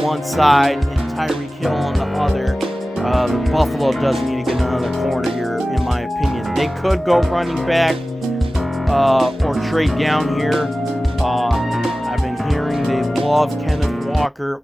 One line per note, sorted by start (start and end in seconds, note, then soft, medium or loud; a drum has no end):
0.00 1.62 C#3 medium
0.00 1.92 C#3 medium
0.00 1.63 C#4 medium
0.00 1.92 D#4 medium
0.00 1.92 F4 medium
0.00 1.63 C5 medium
0.00 1.91 C5 medium
0.00 1.64 D#5 medium
0.00 1.65 F5 medium
0.00 0.80 G5 medium
0.16 shaker soft
0.30 0.48 F2 medium
0.30 0.50 F3 medium
0.30 0.50 C4 medium
0.30 0.50 D#4 medium
0.30 closed hi-hat medium
0.50 0.89 C#3 medium
0.50 snare soft
0.50 shaker soft
0.63 closed hi-hat medium
0.63 shaker medium
0.82 kick medium
0.82 shaker soft
0.96 1.24 D#2 medium
0.96 kick medium
0.96 snare soft
0.96 closed hi-hat medium
1.16 shaker soft
1.28 finger snap medium
1.28 snare loud
1.28 closed hi-hat medium
1.28 shaker medium
1.48 shaker soft
1.62 1.91 F#1 medium
1.62 1.91 C#3 medium
1.62 1.82 F3 medium
1.62 1.82 C4 medium
1.62 1.91 C#4 medium
1.62 1.83 D#4 medium
1.62 1.92 C5 medium
1.62 1.92 D#5 medium
1.62 1.93 F5 medium
1.62 closed hi-hat medium
1.62 shaker soft
1.81 shaker soft
1.95 2.23 G1 loud
1.95 2.24 G3 medium
1.95 3.26 G3 medium
1.95 3.26 C#4 medium
1.95 3.26 F4 medium
1.95 2.24 G4 medium
1.95 3.26 A#4 medium
1.95 2.25 A#4 medium
1.95 2.25 C#5 medium
1.95 2.26 F5 medium
1.95 kick loud
1.95 closed hi-hat medium
1.95 shaker medium
2.15 shaker soft
2.28 3.27 G3 medium
2.28 3.27 G4 medium
2.28 3.28 A#4 medium
2.28 3.28 C#5 medium
2.28 3.29 D#5 medium
2.28 kick medium
2.28 closed hi-hat medium
2.47 kick medium
2.47 shaker soft
2.61 finger snap medium
2.61 snare loud
2.61 closed hi-hat medium
2.61 shaker medium
2.81 shaker soft
2.94 3.11 G1 medium
2.94 3.13 A#3 medium
2.94 3.14 F4 medium
2.94 3.14 G4 medium
2.94 closed hi-hat medium
3.13 3.26 G2 loud
3.13 kick medium
3.13 snare soft
3.13 shaker soft
3.26 3.56 C2 medium
3.26 4.13 C3 medium
3.26 4.58 C3 medium
3.26 4.58 G#3 medium
3.26 4.58 A#3 medium
3.26 3.50 A#3 medium
3.26 4.13 C4 medium
3.26 4.58 E4 medium
3.26 4.14 E4 medium
3.26 3.51 E4 medium
3.26 3.94 G#4 medium
3.26 3.51 G#4 medium
3.26 3.94 A#4 medium
3.26 4.58 D#5 medium
3.26 3.95 D#5 medium
3.26 closed hi-hat medium
3.26 shaker medium
3.46 kick medium
3.46 shaker soft
3.60 3.88 D#2 medium
3.60 kick medium
3.60 closed hi-hat medium
3.80 shaker soft
3.92 4.22 D#2 medium
3.92 4.12 E5 medium
3.92 4.12 C6 medium
3.92 finger snap medium
3.92 shaker medium
4.12 4.44 C5 soft
4.12 4.44 G#5 medium
4.12 snare medium
4.12 shaker soft
4.26 shaker soft
4.45 4.58 E1 medium
4.45 4.59 G#4 medium
4.45 4.77 E5 medium
4.45 snare medium
4.45 shaker medium
4.58 5.03 F1 medium
4.58 4.87 F3 medium
4.58 4.88 C4 medium
4.58 4.88 G4 medium
4.58 4.89 G#4 medium
4.58 4.89 D#5 medium
4.58 kick loud
4.58 closed hi-hat medium
4.58 shaker medium
4.79 snare soft
4.79 shaker soft
4.91 6.05 F3 medium
4.91 6.06 C4 medium
4.91 6.06 G4 medium
4.91 6.07 G#4 medium
4.91 5.15 D#5 medium
4.91 6.07 D#5 medium
4.91 closed hi-hat medium
5.11 5.19 F1 soft
5.11 5.61 F5 medium
5.11 shaker soft
5.24 finger snap medium
5.24 muted nylon-string guitar stroke soft
5.24 snare loud
5.24 closed hi-hat medium
5.24 shaker medium
5.44 shaker soft
5.58 5.81 G#3 medium
5.58 5.81 D#4 medium
5.58 5.82 G4 medium
5.58 5.94 G5 loud
5.58 closed hi-hat medium
5.58 shaker soft
5.77 kick medium
5.77 snare soft
5.77 closed hi-hat soft
5.77 shaker soft
5.91 6.60 G#5 loud
5.91 muted nylon-string guitar stroke soft
5.91 kick medium
5.91 closed hi-hat medium
5.91 shaker medium
6.10 shaker soft
6.24 6.40 F1 medium
6.24 6.47 G#3 medium
6.24 6.48 D#4 medium
6.24 6.48 G4 medium
6.24 kick medium
6.24 snare soft
6.24 closed hi-hat medium
6.44 6.56 F2 medium
6.44 closed hi-hat soft
6.44 shaker soft
6.55 6.90 F5 loud
6.55 finger snap medium
6.55 snare loud
6.55 closed hi-hat medium
6.55 shaker medium
6.60 6.86 F1 medium
6.76 shaker soft
6.90 8.18 D#5 loud
6.90 kick medium
6.90 closed hi-hat medium
6.90 shaker soft
7.10 7.22 B1 medium
7.10 shaker soft
7.22 7.66 C2 loud
7.22 7.51 C3 medium
7.22 7.52 C4 medium
7.22 7.52 F#4 medium
7.22 7.53 A#4 medium
7.22 7.53 D#5 medium
7.22 kick loud
7.22 closed hi-hat medium
7.22 shaker medium
7.43 snare soft
7.43 shaker soft
7.55 8.54 C3 medium
7.55 8.53 C4 medium
7.55 8.54 F#4 medium
7.55 8.56 A#4 medium
7.55 8.56 C5 medium
7.55 closed hi-hat medium
7.75 7.82 F1 soft
7.75 closed hi-hat soft
7.75 shaker soft
7.88 finger snap medium
7.88 muted nylon-string guitar stroke soft
7.88 snare loud
7.88 closed hi-hat medium
7.88 shaker medium
8.08 shaker soft
8.21 8.44 A#3 medium
8.21 8.45 D#4 medium
8.21 8.45 F#4 medium
8.21 closed hi-hat medium
8.21 shaker soft
8.41 kick medium
8.41 snare soft
8.41 closed hi-hat soft
8.41 shaker soft
8.54 8.83 F1 medium
8.54 9.68 F3 medium
8.54 9.69 C4 medium
8.54 9.69 F#4 medium
8.54 9.70 A4 medium
8.54 9.70 D#5 medium
8.54 kick medium
8.54 closed hi-hat medium
8.54 shaker medium
8.73 shaker soft
8.87 9.04 A1 medium
8.87 9.11 A3 medium
8.87 9.11 D#4 medium
8.87 9.12 F#4 medium
8.87 kick medium
8.87 closed hi-hat medium
9.07 closed hi-hat soft
9.07 shaker soft
9.20 finger snap medium
9.20 muted nylon-string guitar stroke soft
9.20 snare loud
9.20 closed hi-hat medium
9.20 shaker medium
9.39 9.52 A#1 medium
9.39 kick medium
9.39 shaker soft
9.53 9.82 A1 medium
9.53 9.77 A3 medium
9.53 9.77 D#4 medium
9.53 9.78 F#4 medium
9.53 open hi-hat soft
9.53 shaker soft
9.72 closed hi-hat soft
9.72 shaker soft
9.86 10.30 A#1 loud
9.86 10.15 A#2 medium
9.86 10.15 F3 medium
9.86 14.25 A#3 medium
9.86 10.16 C4 medium
9.86 10.16 C#4 medium
9.86 10.16 G#4 medium
9.86 10.17 D#5 loud
9.86 kick loud
9.86 closed hi-hat medium
9.86 shaker medium
10.06 snare soft
10.06 shaker soft
10.18 11.33 A#2 medium
10.18 11.33 F3 medium
10.18 11.34 C4 medium
10.18 11.34 C#4 medium
10.18 11.34 G#4 medium
10.18 10.42 D#5 medium
10.18 11.35 D#5 medium
10.18 closed hi-hat medium
10.39 10.46 A#1 soft
10.39 11.22 F5 loud
10.39 closed hi-hat soft
10.39 shaker soft
10.52 finger snap medium
10.52 muted nylon-string guitar stroke soft
10.52 snare loud
10.52 closed hi-hat medium
10.52 shaker medium
10.72 shaker soft
10.85 11.08 C#4 medium
10.85 11.09 D#4 medium
10.85 11.09 G#4 medium
10.85 closed hi-hat medium
10.85 shaker soft
11.05 kick medium
11.05 snare soft
11.05 closed hi-hat soft
11.05 shaker soft
11.18 11.52 G#5 loud
11.18 muted nylon-string guitar stroke soft
11.18 kick medium
11.18 closed hi-hat medium
11.18 shaker medium
11.37 shaker soft
11.51 11.68 A#1 medium
11.51 11.74 C#4 medium
11.51 11.75 D#4 medium
11.51 11.75 G#4 medium
11.51 12.21 A#5 loud
11.51 kick medium
11.51 snare soft
11.51 closed hi-hat medium
11.71 11.84 A#2 medium
11.71 closed hi-hat soft
11.71 shaker soft
11.83 12.13 A#1 medium
11.83 finger snap medium
11.83 snare loud
11.83 closed hi-hat medium
11.83 shaker medium
12.04 shaker soft
12.18 12.51 G5 loud
12.18 kick medium
12.18 closed hi-hat medium
12.18 shaker medium
12.37 12.49 A1 medium
12.37 closed hi-hat soft
12.37 shaker soft
12.49 12.94 A#1 loud
12.49 12.79 A#2 medium
12.49 14.25 D3 medium
12.49 12.79 F3 medium
12.49 12.79 C4 medium
12.49 12.80 G#4 medium
12.49 12.80 D5 medium
12.49 14.25 F5 loud
12.49 kick loud
12.49 closed hi-hat medium
12.49 shaker medium
12.70 snare soft
12.70 shaker soft
12.82 13.97 A#2 medium
12.82 13.97 F3 medium
12.82 13.98 C4 medium
12.82 13.98 G#4 medium
12.82 12.92 C#5 medium
12.82 closed hi-hat medium
12.92 14.02 D5 medium
13.03 13.10 A#2 soft
13.03 closed hi-hat soft
13.03 shaker soft
13.16 finger snap medium
13.16 muted nylon-string guitar stroke soft
13.16 snare loud
13.16 closed hi-hat medium
13.16 shaker medium
13.36 shaker soft
13.49 13.72 C4 medium
13.49 13.72 D4 medium
13.49 13.73 G#4 medium
13.49 closed hi-hat medium
13.49 shaker soft
13.69 kick medium
13.69 snare soft
13.69 closed hi-hat soft
13.69 shaker soft
13.82 14.10 A#2 medium
13.82 muted nylon-string guitar stroke soft
13.82 kick medium
13.82 closed hi-hat medium
13.82 shaker medium
14.01 shaker soft
14.15 14.25 A#1 medium
14.15 14.25 C4 medium
14.15 14.25 D4 medium
14.15 14.25 G#4 medium
14.15 kick medium
14.15 snare soft
14.15 closed hi-hat medium